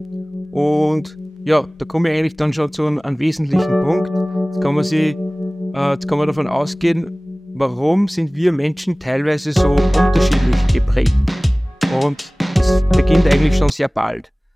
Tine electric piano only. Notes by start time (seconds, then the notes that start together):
Already playing: F#3 F#4 G#4 C#5
3.53 F#3 F#4
3.59 A4 D5
9.56 F#3 F#4 G#4
9.60 C#5
9.93 F#3 F#4 G#4
9.97 C#5
12.55 F#3 F#4 G#4
12.60 C#5
12.91 F#3 F#4
12.97 G#4 C#5